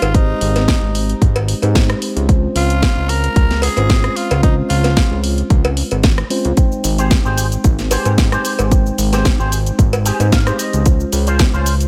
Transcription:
Already playing: tine electric piano G#3 C4 D#4 G4 C5, tenor saxophone F4
0.02 analog synth bass G#1, closed hi-hat, cowbell
0.13 tine electric piano G#3 C4 D#4 G4 C5, tenor saxophone D#4, kick, closed hi-hat
0.41 analog synth bass G#1, open hi-hat
0.56 snare, closed hi-hat, cowbell
0.68 kick, snare, closed hi-hat
0.82 analog synth bass G#1
0.95 open hi-hat
1.09 closed hi-hat
1.22 analog synth bass G#1, kick, closed hi-hat
1.36 closed hi-hat, cowbell
1.48 open hi-hat
1.62 analog synth bass G#2, tine electric piano G#3 C4 D#4 G4 C5, closed hi-hat, cowbell
1.75 kick, snare, closed hi-hat
1.90 cross-stick, closed hi-hat
2.02 open hi-hat
2.16 analog synth bass C#2, closed hi-hat
2.28 tine electric piano G#3 C4 C#4 F4 C5, kick, closed hi-hat
2.55 analog synth bass C#2, tenor saxophone F4, open hi-hat
2.70 closed hi-hat
2.82 kick, snare, closed hi-hat
2.97 analog synth bass C#2
3.09 tenor saxophone A#4, open hi-hat
3.24 closed hi-hat
3.36 analog synth bass C#2, kick, closed hi-hat
3.51 snare, closed hi-hat
3.62 tenor saxophone G#4, open hi-hat, cowbell
3.76 analog synth bass G#1, tine electric piano G#3 C4 C#4 F4 C5, closed hi-hat, cowbell
3.90 kick, snare, closed hi-hat
4.04 cross-stick, closed hi-hat
4.16 tenor saxophone F4, open hi-hat
4.31 analog synth bass C#2, closed hi-hat, cowbell
4.42 tine electric piano G#3 C4 C#4 F4 C5, tenor saxophone D#4, kick, closed hi-hat
4.70 analog synth bass C#2, tenor saxophone F4, open hi-hat
4.84 snare, closed hi-hat, cowbell
4.97 kick, snare, closed hi-hat
5.11 analog synth bass C#2
5.24 open hi-hat
5.38 closed hi-hat
5.50 analog synth bass C#2, kick, closed hi-hat
5.65 closed hi-hat, cowbell
5.77 open hi-hat
5.91 analog synth bass G#1, closed hi-hat, cowbell
6.03 kick, snare, closed hi-hat
6.18 cross-stick, closed hi-hat
6.30 tine electric piano G#3 C4 C#4 F4 C5, open hi-hat
6.45 analog synth bass C#2, closed hi-hat
6.56 tine electric piano G#3 C4 D#4 C5 G5, kick, closed hi-hat, cabasa
6.72 cabasa
6.84 analog synth bass G#1, open hi-hat, cabasa
6.98 clean electric guitar G4 G#4 C5, closed hi-hat, cabasa
7.11 kick, snare, closed hi-hat, cabasa
7.25 analog synth bass G#1, clean electric guitar G4 G#4 C5, cabasa
7.38 open hi-hat, cabasa
7.52 closed hi-hat, cabasa
7.64 analog synth bass G#1, muted clean electric guitar stroke, kick, closed hi-hat, cabasa
7.79 snare, closed hi-hat, cabasa
7.91 clean electric guitar G4 G#4 C5, open hi-hat, cowbell, cabasa
8.04 analog synth bass G#2, tine electric piano G#3 C4 D#4 C5 G5, closed hi-hat, cowbell, cabasa
8.18 kick, snare, closed hi-hat, cabasa
8.32 clean electric guitar G4 G#4 C5, cross-stick, closed hi-hat, cabasa
8.45 open hi-hat, cabasa
8.59 analog synth bass G#1, closed hi-hat, cowbell, cabasa
8.70 tine electric piano G#3 C4 D#4 C5 G5, kick, closed hi-hat, cabasa
8.86 cabasa
8.98 analog synth bass G#1, open hi-hat, cabasa
9.13 clean electric guitar G4 G#4 C5, snare, closed hi-hat, cowbell, cabasa
9.25 kick, snare, closed hi-hat, cabasa
9.39 analog synth bass G#1, clean electric guitar G4 G#4 C5, cabasa
9.52 open hi-hat, cabasa
9.66 closed hi-hat, cabasa
9.79 analog synth bass G#1, muted clean electric guitar stroke, kick, closed hi-hat, cabasa
9.93 closed hi-hat, cowbell, cabasa
10.05 clean electric guitar G4 G#4 C5 G#5, open hi-hat, cabasa
10.19 analog synth bass G#2, tine electric piano G#3 C4 D#4 C5, closed hi-hat, cowbell, cabasa
10.32 clean electric guitar F5, kick, snare, closed hi-hat, cabasa
10.46 clean electric guitar G4 G#4 C5, cross-stick, closed hi-hat, cabasa
10.59 clean electric guitar D#5, open hi-hat, cabasa
10.73 analog synth bass C#2, closed hi-hat, cabasa
10.85 tine electric piano G#3 C#4 F4 C5, kick, closed hi-hat, cabasa
11.00 cabasa
11.12 analog synth bass C#2, open hi-hat, cabasa
11.27 clean electric guitar C#4 F4 C5, closed hi-hat, cabasa
11.39 kick, snare, closed hi-hat, cabasa
11.54 analog synth bass C#2, clean electric guitar C#4 F4 C5, cabasa
11.66 open hi-hat, cabasa
11.81 closed hi-hat, cabasa

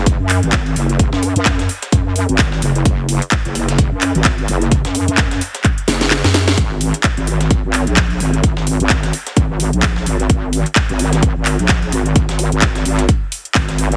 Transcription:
Already playing: wobble bass F#1
0.06 kick, closed hi-hat
0.20 wobble bass F#2
0.29 clap, closed hi-hat, open hi-hat
0.43 wobble bass G#1, closed hi-hat
0.52 kick, snare, clap, closed hi-hat
0.66 closed hi-hat
0.76 wobble bass F#1, closed hi-hat, open hi-hat
0.89 closed hi-hat
0.99 kick, closed hi-hat
1.13 wobble bass F#2, snare
1.23 closed hi-hat, open hi-hat
1.36 wobble bass F#2, closed hi-hat
1.45 kick, snare, clap, closed hi-hat
1.59 snare, closed hi-hat
1.69 closed hi-hat, open hi-hat
1.82 snare, closed hi-hat
1.92 wobble bass F#2, kick, closed hi-hat
2.16 closed hi-hat, open hi-hat
2.29 wobble bass G#1, closed hi-hat
2.39 kick, snare, clap, closed hi-hat, open hi-hat
2.52 snare
2.62 wobble bass F#1, closed hi-hat, open hi-hat
2.75 closed hi-hat
2.85 wobble bass F#1, kick, closed hi-hat
3.09 closed hi-hat, open hi-hat
3.22 closed hi-hat
3.32 kick, snare, clap, closed hi-hat
3.45 wobble bass F#1, closed hi-hat
3.55 closed hi-hat, open hi-hat
3.68 snare, closed hi-hat
3.78 kick, closed hi-hat
3.92 wobble bass F#2
4.01 clap, closed hi-hat, open hi-hat
4.15 wobble bass G#1, closed hi-hat
4.25 kick, snare, clap, closed hi-hat
4.38 closed hi-hat
4.48 wobble bass F#1, closed hi-hat, open hi-hat
4.61 closed hi-hat
4.71 kick, closed hi-hat
4.85 wobble bass F#2, snare, closed hi-hat
4.95 closed hi-hat, open hi-hat
5.08 wobble bass F#2, closed hi-hat
5.18 kick, snare, clap, closed hi-hat
5.31 snare, closed hi-hat
5.41 closed hi-hat, open hi-hat
5.55 snare, closed hi-hat
5.64 kick, clap, closed hi-hat
5.78 closed hi-hat
5.88 wobble bass F#1, snare, closed hi-hat, open hi-hat
6.01 snare, closed hi-hat
6.11 snare, clap, closed hi-hat, open hi-hat
6.24 wobble bass F#2, snare, closed hi-hat
6.34 snare, closed hi-hat, open hi-hat
6.48 snare, closed hi-hat
6.58 wobble bass G#1, kick, closed hi-hat
6.81 closed hi-hat, open hi-hat
6.94 closed hi-hat
7.04 kick, snare, clap, closed hi-hat
7.17 wobble bass G#1, closed hi-hat
7.27 closed hi-hat, open hi-hat
7.41 snare, closed hi-hat
7.51 kick, closed hi-hat
7.64 wobble bass G#1
7.73 clap, closed hi-hat, open hi-hat
7.87 wobble bass A#1, closed hi-hat
7.97 kick, snare, clap, closed hi-hat
8.10 closed hi-hat
8.20 wobble bass G#1, closed hi-hat, open hi-hat
8.34 closed hi-hat
8.44 kick, closed hi-hat
8.57 wobble bass G#1, snare
8.67 closed hi-hat, open hi-hat
8.80 wobble bass G#1, closed hi-hat
8.90 kick, snare, clap, closed hi-hat
9.03 snare, closed hi-hat
9.13 closed hi-hat, open hi-hat
9.27 snare, closed hi-hat
9.37 wobble bass G#1, kick, closed hi-hat
9.60 closed hi-hat, open hi-hat
9.73 wobble bass A#1, closed hi-hat
9.83 kick, snare, clap, closed hi-hat, open hi-hat
9.96 snare
10.06 wobble bass G#1, closed hi-hat, open hi-hat
10.20 closed hi-hat
10.30 wobble bass G#1, kick, closed hi-hat
10.53 closed hi-hat, open hi-hat
10.66 closed hi-hat
10.76 kick, snare, clap, closed hi-hat
10.89 wobble bass G#1, closed hi-hat
10.99 closed hi-hat, open hi-hat
11.13 snare, closed hi-hat
11.23 kick, closed hi-hat
11.36 wobble bass G#1
11.45 clap, closed hi-hat, open hi-hat
11.59 wobble bass A#1, closed hi-hat
11.69 kick, snare, clap, closed hi-hat
11.82 closed hi-hat
11.92 wobble bass G#1, closed hi-hat, open hi-hat
12.06 closed hi-hat
12.16 kick, closed hi-hat
12.29 wobble bass G#1, snare, closed hi-hat
12.39 closed hi-hat, open hi-hat
12.52 wobble bass G#1, closed hi-hat
12.62 kick, snare, clap, closed hi-hat
12.75 snare, closed hi-hat
12.85 wobble bass G#1, closed hi-hat, open hi-hat
12.99 snare, closed hi-hat
13.09 kick, closed hi-hat
13.32 closed hi-hat, open hi-hat
13.45 closed hi-hat
13.55 wobble bass G#1, kick, snare, clap, closed hi-hat, open hi-hat
13.68 snare, closed hi-hat
13.78 closed hi-hat, open hi-hat
13.92 closed hi-hat

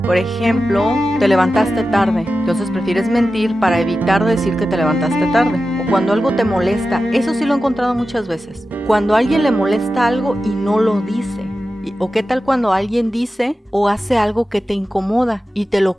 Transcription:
Already playing: steel-string acoustic guitar G2 G3 D4 G4
0.04 steel-string acoustic guitar A#3
0.44 cello A#3
0.50 cello C4
0.57 cello A#3
0.79 cello D4
1.16 cello C4
1.53 steel-string acoustic guitar A#3 D4 F4, cello A#3
1.88 cello A3
2.24 cello A3, steel-string acoustic guitar C4
2.59 cello G3
2.95 cello A#3
3.29 cello A3
3.67 steel-string acoustic guitar A3 C4 E4
4.01 steel-string acoustic guitar F3
4.37 steel-string acoustic guitar C4
4.74 cello C4
5.11 cello D4
5.50 cello C4
5.87 steel-string acoustic guitar A3 C4 E4, cello A#3
6.10 cello A3
6.23 cello C4
6.29 steel-string acoustic guitar G3, cello A#3
6.72 steel-string acoustic guitar A#3
8.71 steel-string acoustic guitar A#3 D4 G4
9.25 steel-string acoustic guitar G3
9.31 cello G3, steel-string acoustic guitar A#3
9.35 steel-string acoustic guitar D4 G4

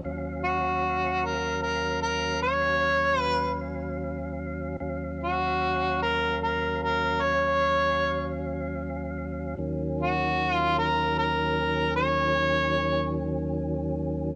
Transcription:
0.04 tonewheel organ D#2 F#3 C#4 F5
0.44 harmonica F#4
1.25 harmonica A#4
1.62 harmonica A#4
2.02 harmonica A#4
2.43 harmonica C#5
3.22 harmonica B4
4.80 tonewheel organ D#2 F#3 C#4 F5
5.23 harmonica F#4
6.02 harmonica A#4
6.43 harmonica A#4
6.83 harmonica A#4
7.22 harmonica C#5
9.57 tonewheel organ D#2 D#3 F#3 C#4
10.01 harmonica F#4
10.53 harmonica F4
10.78 harmonica A#4
11.18 harmonica A#4
11.96 harmonica C#5

